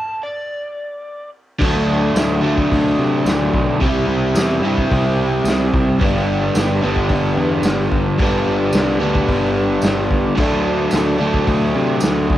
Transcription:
Already playing: electric slide guitar A5
0.23 electric slide guitar D5
1.59 picked electric bass D2, overdriven electric guitar D3 F#3, kick, crash
1.64 overdriven electric guitar A3 D4
2.15 picked electric bass D2, snare, open hi-hat, tambourine
2.41 picked electric bass D2, overdriven electric guitar F#3 A3 D4
2.46 overdriven electric guitar D3
2.58 kick
2.72 picked electric bass D2, kick, open hi-hat
2.98 picked electric bass C3
3.24 picked electric bass D2, snare, open hi-hat, tambourine
3.53 picked electric bass B1, kick
3.81 picked electric bass C2, overdriven electric guitar C3 G3 C4, kick, open hi-hat
3.86 overdriven electric guitar E4
4.07 picked electric bass C2
4.35 picked electric bass E2, snare, open hi-hat, tambourine
4.60 picked electric bass G2, overdriven electric guitar E4
4.65 overdriven electric guitar C3 G3 C4
4.78 kick
4.91 picked electric bass C2, kick, open hi-hat
5.44 picked electric bass C2, open hi-hat, tambourine
5.48 snare
5.73 picked electric bass C2, kick
5.99 picked electric bass G1, overdriven electric guitar G2 D3 G3, kick, open hi-hat
6.03 overdriven electric guitar B3 D4
6.55 picked electric bass G1, snare, open hi-hat, tambourine
6.81 picked electric bass G1, overdriven electric guitar D3 G3 B3 D4
6.86 overdriven electric guitar G2
6.96 kick
7.09 picked electric bass G1, kick, open hi-hat
7.37 picked electric bass E2
7.62 picked electric bass G1, snare, open hi-hat, tambourine
7.92 picked electric bass G1, kick
8.18 picked electric bass G1, overdriven electric guitar G2 D3 G3 B3, kick, open hi-hat
8.24 overdriven electric guitar D4
8.47 picked electric bass G1
8.73 picked electric bass C2, snare, open hi-hat, tambourine
9.00 picked electric bass D2, overdriven electric guitar G3 B3 D4
9.04 overdriven electric guitar G2 D3
9.15 kick
9.28 picked electric bass G1, kick, open hi-hat
9.82 picked electric bass G1, snare, open hi-hat, tambourine
10.11 picked electric bass G1, kick
10.35 picked electric bass D2, overdriven electric guitar D3 F#3, kick, crash
10.40 overdriven electric guitar A3 D4
10.91 picked electric bass D2, snare, open hi-hat, tambourine
11.18 picked electric bass D2, overdriven electric guitar A3 D4
11.22 overdriven electric guitar D3 F#3
11.34 kick
11.47 picked electric bass D2, kick, open hi-hat
11.75 picked electric bass C3
12.00 picked electric bass D2, snare, open hi-hat, tambourine
12.30 picked electric bass D2, kick

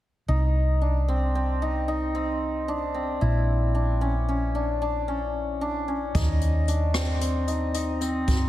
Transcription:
0.28 fingered electric bass C2, hammered dulcimer D#4
0.82 hammered dulcimer D4
1.08 hammered dulcimer C4
1.35 hammered dulcimer C4
1.62 hammered dulcimer D#4
1.88 hammered dulcimer D#4
2.15 hammered dulcimer C4
2.68 hammered dulcimer D4
2.94 hammered dulcimer C4
3.21 fingered electric bass A#1, hammered dulcimer E4
3.75 hammered dulcimer D4
4.01 hammered dulcimer C#4
4.29 hammered dulcimer C#4
4.55 hammered dulcimer D4
4.82 hammered dulcimer D4
5.08 hammered dulcimer C#4
5.61 hammered dulcimer D4
5.88 hammered dulcimer C#4
6.15 fingered electric bass D#2, hammered dulcimer D#4, kick, closed hi-hat
6.41 closed hi-hat
6.68 hammered dulcimer D4, closed hi-hat
6.94 hammered dulcimer C4, cross-stick, closed hi-hat
7.21 hammered dulcimer C4, closed hi-hat
7.48 hammered dulcimer D#4, closed hi-hat
7.74 hammered dulcimer D#4, closed hi-hat
8.01 hammered dulcimer C4, closed hi-hat
8.28 kick, closed hi-hat

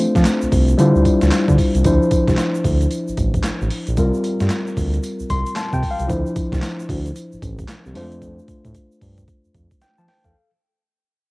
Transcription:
Already playing: tine electric piano A3 C4 D4 F4 C5
0.15 analog synth bass F3, kick, snare, closed hi-hat, shaker
0.25 snare, clap, closed hi-hat, tambourine, shaker
0.42 analog synth bass C2, shaker
0.52 analog synth bass C2, kick, open hi-hat, shaker
0.68 closed hi-hat, shaker
0.78 analog synth bass D3, tine electric piano G3 D4 E4 F4 C5, closed hi-hat, tambourine, shaker
0.96 analog synth bass D2, shaker
1.05 kick, closed hi-hat, tambourine, shaker
1.21 analog synth bass D2, snare, closed hi-hat, shaker
1.31 snare, clap, closed hi-hat, tambourine, shaker
1.48 analog synth bass D3, kick, shaker
1.58 kick, open hi-hat, tambourine, shaker
1.75 analog synth bass C2, closed hi-hat, shaker
1.84 analog synth bass D2, tine electric piano F3 D4 E4 C5, kick, closed hi-hat, tambourine, shaker
2.02 shaker
2.11 kick, closed hi-hat, tambourine, shaker
2.28 analog synth bass C2, kick, snare, closed hi-hat, shaker
2.37 snare, clap, closed hi-hat, tambourine, shaker
2.55 shaker
2.64 analog synth bass D2, kick, open hi-hat, shaker
2.81 closed hi-hat, shaker
2.91 closed hi-hat, tambourine, shaker
3.08 analog synth bass A1, shaker
3.17 analog synth bass A1, kick, closed hi-hat, tambourine, shaker
3.34 kick, closed hi-hat, shaker
3.43 analog synth bass A1, snare, clap, closed hi-hat, tambourine, shaker
3.61 analog synth bass A1, shaker
3.70 open hi-hat, tambourine
3.87 analog synth bass A#1, closed hi-hat, shaker
3.97 analog synth bass C2, tine electric piano G3 C4 F4 A#4, kick, closed hi-hat, tambourine, shaker
4.14 shaker
4.24 closed hi-hat, tambourine, shaker
4.40 analog synth bass G2, snare, closed hi-hat, shaker
4.50 snare, clap, closed hi-hat, tambourine, shaker
4.67 shaker
4.77 analog synth bass D2, kick, open hi-hat, shaker
4.93 closed hi-hat, shaker
5.03 closed hi-hat, tambourine, shaker
5.20 analog synth bass C2, shaker
5.30 analog synth bass C2, tine electric piano C6, kick, closed hi-hat, tambourine, shaker
5.46 closed hi-hat, shaker
5.56 tine electric piano A5, snare, clap, closed hi-hat, tambourine, shaker
5.73 analog synth bass C3, tine electric piano G5, kick, shaker
5.83 kick, open hi-hat, tambourine
5.91 tine electric piano F5
6.00 analog synth bass C2, closed hi-hat, shaker
6.07 analog synth bass D2, tine electric piano F3 D4 E4 C5, kick, closed hi-hat, tambourine, shaker
6.27 shaker
6.36 kick, closed hi-hat, tambourine, shaker
6.52 analog synth bass C2, kick, snare, closed hi-hat, shaker
6.62 snare, clap, closed hi-hat, tambourine, shaker
6.80 shaker
6.89 analog synth bass D2, kick, open hi-hat, shaker
7.06 closed hi-hat, shaker
7.16 closed hi-hat, tambourine, shaker
7.32 analog synth bass A1, shaker
7.42 analog synth bass A1, kick, closed hi-hat, tambourine, shaker
7.59 kick, closed hi-hat, shaker
7.68 analog synth bass C2, snare, clap, closed hi-hat, tambourine, shaker
7.86 analog synth bass C2, shaker
7.94 analog synth bass F2, tine electric piano G#3 D4 F4 C5, open hi-hat, tambourine
8.01 tine electric piano A3
8.12 closed hi-hat, shaker
8.22 kick, closed hi-hat, shaker
8.39 shaker
8.48 kick, closed hi-hat, shaker
8.65 analog synth bass A2, kick, closed hi-hat, shaker
8.75 kick, closed hi-hat, shaker
8.92 shaker
9.01 analog synth bass G2, kick, open hi-hat, shaker
9.18 kick, closed hi-hat, shaker
9.28 kick, closed hi-hat, shaker
9.44 analog synth bass F2, shaker
9.54 analog synth bass F2, kick, closed hi-hat, shaker
9.71 kick, closed hi-hat, shaker
9.81 tine electric piano G5, snare, closed hi-hat, shaker
9.98 analog synth bass F3, tine electric piano C5 A5, shaker
10.08 tine electric piano G5, snare, open hi-hat
10.24 analog synth bass E2, tine electric piano A4 F5, kick, closed hi-hat, shaker

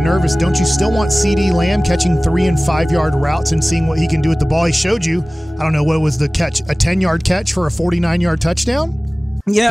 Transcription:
Already playing: synth drone C#2 G#2, ambient pad C#3 E4 G#4 F#5
4.98 synth drone C#2 G#2
8.79 bronze metallophone C#3

